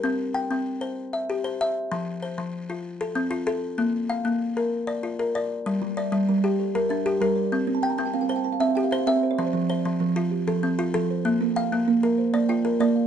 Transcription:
<<
  \new Staff \with { instrumentName = "Kalimba" } { \time 12/8 \key g \dorian \tempo 4. = 129 << { r1. | r1. | r1. | r1. |
r8. a''16 g''16 bes''16 a''16 g''16 f''16 g''16 a''16 g''16 a''16 f''16 e''16 f''16 g''16 f''16 e''16 f''16 g''16 e''16 c''16 d''16 | e''16 c''8 r1 r4 r16 | r1. | } \\ { r1. | r1. | r1. | r4 e''4. r8 a'4 e''8 g'4 d''8~ |
d''4 r1 r4 | r4 d''4. r8 g'4. f'4 c''8~ | c''4 g''4. r8 c''4 g''8 bes'4 f''8 | } >> }
  \new Staff \with { instrumentName = "Kalimba" } { \clef bass \time 12/8 \key g \dorian r1. | r1. | r1. | r8 g4 r8 g4 r8 g4 r8 g4 |
r8 c'4 r8 c'4 r8 c'4 r8 c'4 | r8 f4 r8 f4 r8 f4 r8 f4 | r8 bes4 r8 bes4 r8 bes4 r8 bes4 | }
  \new Staff \with { instrumentName = "Kalimba" } { \time 12/8 \key g \dorian << { r4 g''4. r4 e''4 c''4. | r4 c''4. r4 a'4 f'4. | r4 f''4. r4 d''4 bes'4. | r4 d''4. r4 bes'4 g'4. |
r4 g''4. r4 e''4 c''4. | r4 c''4. r4 a'4 f'4. | r4 f''4. r4 d''4 bes'4. | } \\ { c'4 r8 c'4 c''4 r8 g'4 e''4 | f4 r8 f4 f'4 r8 c'4 a'4 | bes4 r8 bes4 bes'4 r8 f'4 d''4 | g4 r8 g4 g'4 r8 d'4 bes'4 |
c'4 r8 c'4 c''4 r8 g'4 e''4 | f4 r8 f4 f'4 r8 c'4 a'4 | bes4 r8 bes4 bes'4 r8 f'4 d''4 | } >> }
>>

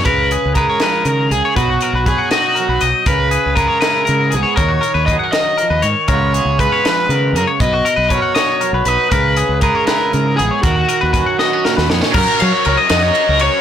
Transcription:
<<
  \new Staff \with { instrumentName = "Clean electric guitar" } { \time 6/8 \key cis \mixolydian \tempo 4. = 79 ais'8 gis'8 b'16 cis''16 b'8 ais'8 gis'16 cis''16 | b'16 fis'16 ais'16 b'16 b'16 fis''16 dis''8 ais'16 b'16 dis''8 | ais'8 gis'8 b'16 cis''16 b'8 ais'8 gis'16 cis''16 | ais'16 fis'16 ais'16 b'16 b'16 fis''16 dis''8 ais'16 b'16 cis''8 |
ais'8 gis'8 b'16 cis''16 b'8 ais'8 gis'16 cis''16 | b'16 fis'16 ais'16 b'16 b'16 fis''16 dis''8 ais'16 b'16 dis''8 | ais'8 gis'8 b'16 cis''16 b'8 ais'8 gis'16 cis''16 | ais'16 fis'16 ais'16 b'16 b'16 fis''16 dis''8 ais'16 b'16 cis''8 |
ais'8 eis''16 cis''16 ais'16 dis''8 cis''8 ais'16 cis''8 | }
  \new Staff \with { instrumentName = "Overdriven electric guitar" } { \time 6/8 \key cis \mixolydian b'4 ais'4. gis'8 | fis'4 gis'8 fis'4 r8 | b'4 ais'4. gis'8 | cis''4 dis''8 dis''4 r8 |
cis''4 b'4. ais'8 | dis''4 cis''4. b'8 | b'4 ais'8 ais'4 gis'8 | fis'2~ fis'8 r8 |
ais'8 cis''8 cis''8 dis''4 cis''8 | }
  \new Staff \with { instrumentName = "Overdriven electric guitar" } { \time 6/8 \key cis \mixolydian r2. | r2. | r2. | r2. |
r2. | r2. | r2. | r2. |
<fis cis' fis' ais'>4. <fis cis' fis' ais'>4. | }
  \new Staff \with { instrumentName = "Clean electric guitar" } { \clef bass \time 6/8 \key cis \mixolydian << { r4 gis'2 | <fis dis'>4 fis'8 dis'4 dis'8 | r4 gis'8 e'4 b8 | r4 gis'16 ais'4.~ ais'16 |
<gis b eis' b'>4 eis'2 | r4 ais'8 fis'4 dis'8 | r4 gis'8 e'4 b8 | r4 cis'8 b16 cis'8. b16 cis'16 |
r2. | } \\ { cis4 gis8 eis8 dis8 cis8 | b,4 fis4 fis4 | cis4 gis4 gis,4 | dis4 fis8 fis8 eis8 dis8 |
cis4 gis8 eis8 dis8 cis8 | b,4 fis4 fis4 | cis4 gis4 gis,4 | dis4 fis4 ais,4 |
r2. | } >> }
  \new Staff \with { instrumentName = "Fingered electric bass" } { \clef bass \time 6/8 \key cis \mixolydian cis,8. cis,8 r8. cis8 cis,16 r16 | b,,8 r16 b,,8 r4 b,,16 b,,16 r16 | cis,8. cis,8 r8. cis8 cis,16 r16 | dis,8 r16 dis,8 r4 dis,16 gis,16 r16 |
cis,8. cis,8 r8. cis8 fis,16 r16 | b,,8 r16 b,,8 r4 b,,16 b,,16 r16 | cis,8. cis,8 r8. cis8 ais,,16 r16 | dis,8 r16 dis,8 r4 dis,16 eis,16 r16 |
fis,16 r16 fis16 r16 cis,16 r16 eis,8 r16 cis,8 r16 | }
  \new DrumStaff \with { instrumentName = "Drums" } \drummode { \time 6/8 <hh bd>8 hh8 <hh bd>8 <hh sn>8 hh8 hh8 | <hh bd>8 hh8 <hh bd>8 <hh sn>8 hh8 hh8 | <hh bd>8 hh8 <hh bd>8 <hh sn>8 hh8 hh8 | <hh bd>8 hh8 <hh bd>8 <hh sn>8 hh8 hh8 |
<hh bd>8 hh8 <hh bd>8 <hh sn>8 hh8 hh8 | <hh bd>8 hh8 <hh bd>8 <hh sn>8 hh8 hh8 | <hh bd>8 hh8 <hh bd>8 <hh sn>8 hh8 hh8 | <hh bd>8 hh8 <hh bd>8 sn8 sn16 sn16 sn16 sn16 |
<cymc bd>8 cymr8 cymr8 <cymr sn>8 cymr8 cymr8 | }
>>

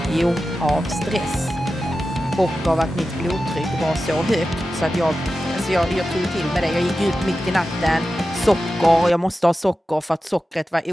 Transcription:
<<
  \new Staff \with { instrumentName = "Lead electric guitar" } { \time 4/4 \key f \mixolydian \tempo 4 = 184 <aes' c''>8 bes'4 r8 \tuplet 3/2 { r4 aes''8 c''8 aes''8 aes''8 } | \tuplet 3/2 { c''8 aes''8 aes''8 c''8 aes''8 a''8~ } a''4. r8 | r2 a''4 g''8 f''8 | r1 |
\key bes \lydian <c' c''>8 <c' c''>8 <a' a''>8 <f' f''>8 <f' f''>8 <e' e''>8 <f' f''>8 <d' d''>8 | <c' c''>8 <c' c''>2 r4. | <bes bes'>8 <bes bes'>8 <g' g''>8 <f' f''>4 <f' f''>4. | }
  \new Staff \with { instrumentName = "Distorted electric guitar" } { \clef bass \time 4/4 \key f \mixolydian <bes, f>8 <bes, f>8 <bes, f>8 <bes, f>8 <bes, f>8 <bes, f>8 <bes, f>8 <f, c f>8 | <f, c>8 <f, c>8 <f, c>8 <f, c>8 <f, c>8 <f, c>8 <f, c>8 <f, c f>8 | <f, c>8 <f, c>8 <f, c>8 <f, c>8 <f, c>8 <f, c>8 <f, c>8 <f, c f>8 | <f, c f>8 <f, c f>8 <f, c f>8 <f, c f>8 <f, c f>8 <f, c f>8 <f, c f>8 <f, c f>8 |
\key bes \lydian <f, c f>2.~ <f, c f>8 <f, c f>8 | <f, c f>2.~ <f, c f>8 <bes, f bes>8~ | <bes, f bes>2. <bes, f bes>8 <bes, f bes>8 | }
  \new Staff \with { instrumentName = "Distorted electric guitar" } { \clef bass \time 4/4 \key f \mixolydian <bes, f>8 <bes, f>8 <bes, f>8 <bes, f>8 <bes, f>8 <bes, f>8 <bes, f>8 <f, c f>8 | <f, c>8 <f, c>8 <f, c>8 <f, c>8 <f, c>8 <f, c>8 <f, c>8 <f, c f>8 | <f, c>8 <f, c>8 <f, c>8 <f, c>8 <f, c>8 <f, c>8 <f, c>8 <f, c f>8 | <f, c f>8 <f, c f>8 <f, c f>8 <f, c f>8 <f, c f>8 <f, c f>8 <f, c f>8 <f, c f>8 |
\key bes \lydian r1 | r1 | r1 | }
  \new Staff \with { instrumentName = "Picked electric bass" } { \clef bass \time 4/4 \key f \mixolydian bes,,8 bes,,8 g,,8 bes,,8 f,8 g,,8 g,,8 f,,8 | f,,8 f,,8 ees,8 f,,8 c,8 ees,8 f,,8 ees,8 | f,,8 f,,8 ees,8 f,,8 c,8 ees,8 f,,8 ees,8 | f,,8 f,,8 f,,8 f,,8 f,,8 f,,8 f,,8 f,,8 |
\key bes \lydian f,,4 c,8 f,,8 f,,4 f,,8 d,8 | f,,8 f,,8 f,,8 f,,8 f,,8 c,8 a,,8 bes,,8 | bes,,4 f,8 bes,,8 bes,,4 bes,,8 g,8 | }
  \new DrumStaff \with { instrumentName = "Drums" } \drummode { \time 4/4 <hho bd>8 bd8 <hho sn>4 <hho bd>8 bd8 <hho sn>4 | <hho bd>8 bd8 <hho sn>4 <hho bd>8 bd8 <hho sn>4 | <hho bd>8 bd8 <hho sn>4 <bd sn>8 sn8 sn8 sn8 | <cymc bd>4 <cymc sn>8. bd16 <cymc bd>4 <cymc sn>8 sn8 |
<cymc bd>8 cymc8 <cymc sn>8 cymc16 bd16 <cymc bd>8 cymc8 <cymc sn>8 cymc8 | <cymc bd>8 cymc8 <cymc sn>8 cymc16 bd16 <cymc bd>8 cymc8 <cymc sn>8 cymc8 | <cymc bd>8 cymc8 <cymc sn>8 cymc16 bd16 <cymc bd>8 cymc8 <cymc sn>8 cymc8 | }
>>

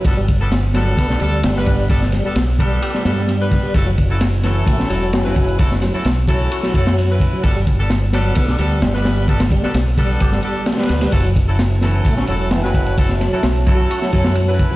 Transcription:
<<
  \new Staff \with { instrumentName = "Analog synth pad" } { \time 4/4 \key fis \phrygian \tempo 4 = 130 r1 | r1 | r1 | r1 |
r1 | r1 | <fis' cis'' e'' a''>1~ | <fis' cis'' e'' a''>1 | }
  \new Staff \with { instrumentName = "Horn section" } { \time 4/4 \key fis \phrygian <g b d' a'>16 r8 <g b d' a'>16 r8 <g b d' a'>4 <g b d' a'>8 r16 <g b d' b'>8. | <g b d' a'>16 r8 <g b d' a'>16 r8 <g b d' a'>4 <g b d' a'>8 r16 <g b d' b'>8. | <fis cis' e' a'>16 r8 <fis cis' e' a'>16 r8 <fis cis' e' a'>4 <fis cis' e' a'>8 r16 <fis cis' e' b'>8. | <fis cis' e' a'>16 r8 <fis cis' e' a'>16 r8 <fis cis' e' a'>4 <fis cis' e' a'>8 r16 <fis cis' e' b'>8. |
<g b d' a'>16 r8 <g b d' a'>16 r8 <g b d' a'>4 <g b d' a'>8 r16 <g b d' b'>8. | <g b d' a'>16 r8 <g b d' a'>16 r8 <g b d' a'>4 <g b d' a'>8 r16 <g b d' b'>8. | <fis cis' e' a'>16 r8 <fis cis' e' a'>16 r8 <fis cis' e' a'>4 <fis cis' e' a'>8 r16 <fis cis' e' b'>8. | <fis cis' e' a'>16 r8 <fis cis' e' a'>16 r8 <fis cis' e' a'>4 <fis cis' e' a'>8 r16 <fis cis' e' b'>8. | }
  \new Staff \with { instrumentName = "Tonewheel organ" } { \clef bass \time 4/4 \key fis \phrygian r16 g16 r4 fis8 b16 d'16 g8 g4 | r8 g16 g16 r8 g8 g'16 g16 g4 r16 g16 | r16 fis16 r4 e8 a16 cis'16 fis8 fis4 | r8 fis16 fis16 r8 fis8 fis'16 fis16 fis4 r16 fis16 |
r16 g16 r4 fis8 b16 d'16 g8 g4 | r8 g16 g16 r8 g8 g'16 g16 g4 r16 g16 | r16 fis16 r4 e8 a16 cis'16 fis8 e16 r8. | r8 fis16 fis16 r8 fis8 fis'16 fis16 fis4 r16 fis16 | }
  \new Staff \with { instrumentName = "Fingered electric bass" } { \clef bass \time 4/4 \key fis \phrygian g,,2 b,,8 d,8 g,,4~ | g,,8 r8 b,,4 r8 g,4 r8 | fis,,2 a,,8 e,,8 fis,,4~ | fis,,8 r8 b,,4 r8 fis,4 r8 |
g,,2 b,,8 d,8 g,,4~ | g,,8 r8 b,,4 g,,8 r4 d,8 | fis,,2 a,,8 e,,8 fis,,4~ | fis,,8 r8 b,,4 r8 fis,4 r8 | }
  \new DrumStaff \with { instrumentName = "Drums" } \drummode { \time 4/4 <bd cymr>8 <bd cymr>8 <cymr sn>8 <cymr sn>8 <bd cymr>16 sn16 cymr8 <cymr sn>16 sn16 <bd cymr>16 cymr16 | <bd cymr>16 sn16 <cymr sn>8 <cymr sn>8 <bd cymr>8 cymr16 sn16 <cymr sn>8 <cymr sn>8 <bd cymr>8 | <bd cymr>8 <bd cymr>8 <cymr sn>8 <cymr sn>8 <bd cymr>16 sn16 cymr8 <cymr sn>16 sn16 <bd cymr>16 cymr16 | <bd cymr>16 sn16 <cymr sn>8 <cymr sn>8 <bd cymr>8 cymr16 sn16 <bd cymr>16 sn16 cymr8 <bd cymr>8 |
<bd cymr>8 <bd cymr>8 <cymr sn>8 <cymr sn>8 <bd cymr>16 sn16 cymr8 <cymr sn>16 sn16 <cymr sn>8 | <bd cymr>16 <cymr sn>16 <bd cymr>16 sn16 <cymr sn>8 <bd cymr>8 <bd cymr>16 sn16 cymr8 <cymr sn>32 <cymr sn>32 <cymr sn>32 <cymr sn>32 <cymr sn>16 <cymr sn>16 | <bd cymr>8 <bd cymr>8 <cymr sn>8 <cymr sn>8 <bd cymr>16 sn16 cymr8 <cymr sn>16 sn16 <bd cymr>16 cymr16 | <bd cymr>16 sn16 <cymr sn>8 <cymr sn>8 <bd cymr>8 cymr16 sn16 <bd cymr>16 sn16 cymr8 <bd cymr>8 | }
>>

